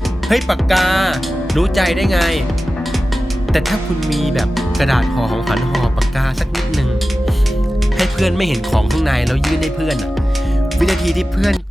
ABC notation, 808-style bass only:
X:1
M:4/4
L:1/16
Q:1/4=166
K:Fphr
V:1 name="808-style bass" clef=bass
C,,8- C,,2 =G,,,6 | C,,6 C,,4 =G,,,2 z4 | E,,,8- E,,,2 z6 | z3 D,,3 E,,,2 z8 |
F,,,8- F,,,2 C,,6 | F,,,6 F,,,4 F,,2 z4 | D,,8- D,,2 z6 | z3 A,,,3 D,,6 A,,,2 D,,2 |]